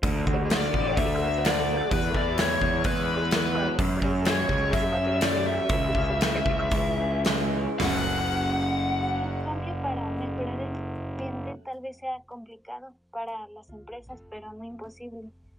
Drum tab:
HH |o-o-o-o-|o-o-o-o-|o-o-o-o-|o-o-o-o-|
SD |--o---o-|--o---o-|--o---o-|--o---o-|
FT |--------|--------|--------|--------|
BD |oo-oo---|oo-oo---|oo-oo---|oo-oo---|

HH |o-------|--------|
SD |o-------|--------|
FT |o-------|--------|
BD |--------|--------|